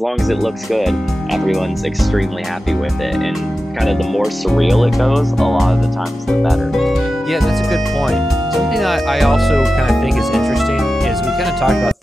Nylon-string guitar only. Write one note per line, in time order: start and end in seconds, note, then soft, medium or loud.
0.18 1.06 G#2 soft
0.18 0.82 G3 medium
0.18 0.82 C4 medium
0.18 0.83 D#4 medium
0.86 1.27 G3 medium
0.86 1.27 C4 medium
0.86 1.28 D#4 medium
1.08 1.96 D#3 medium
1.31 1.95 G3 medium
1.31 1.95 C4 medium
1.31 1.95 D#4 medium
1.99 2.87 G#2 medium
1.99 2.63 G3 soft
1.99 2.63 C4 soft
1.99 2.63 D#4 medium
2.66 3.08 G3 medium
2.66 3.08 C4 medium
2.66 3.08 D#4 medium
2.90 3.77 D#3 medium
3.12 3.76 G3 medium
3.12 3.76 C4 medium
3.12 3.76 D#4 medium
3.79 4.67 D#3 soft
3.79 4.43 G3 medium
3.79 4.44 C#4 medium
3.79 4.44 F4 medium
4.47 4.89 G3 medium
4.47 4.89 C#4 medium
4.47 4.89 F4 medium
4.69 5.57 A#2 medium
4.92 5.33 G3 medium
4.92 5.34 C#4 medium
4.92 5.34 F4 medium
5.37 6.24 G#3 medium
5.37 6.24 C#4 medium
5.37 6.24 F4 medium
5.59 6.47 A#2 medium
6.27 6.69 C#4 medium
6.27 6.69 G4 medium
6.27 6.69 B4 medium
6.50 7.38 D#3 medium
6.73 7.37 C#4 medium
6.73 7.37 G4 medium
6.73 7.37 B4 medium
7.41 8.28 G#3 soft
7.41 8.04 C4 soft
7.41 8.05 F4 soft
7.41 8.05 A#4 medium
8.08 8.49 C4 medium
8.08 8.50 F4 medium
8.08 8.50 A#4 medium
8.31 9.18 D#3 medium
8.54 9.17 C4 medium
8.54 9.17 F4 medium
8.54 9.17 A#4 medium
9.20 10.08 F#3 medium
9.20 9.65 A#3 medium
9.20 9.65 E4 soft
9.20 9.65 G#4 medium
9.88 10.29 A#3 medium
9.88 10.29 E4 medium
9.88 10.29 G#4 medium
10.10 10.98 C#3 medium
10.33 10.74 A#3 medium
10.33 10.74 E4 medium
10.33 10.75 G#4 medium
10.78 11.64 G#3 medium
10.78 11.65 D#4 medium
10.78 11.65 G4 medium
11.01 11.88 F3 medium
11.67 11.91 G#3 medium
11.67 11.91 D#4 medium
11.67 11.91 G4 medium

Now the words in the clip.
long as it looks good everyone's extremely happy with it. And kind of the more surreal it goes, a lot of the times the better. Yeah, that's a good point. Something that I also kind of think is interesting is we kind of talked about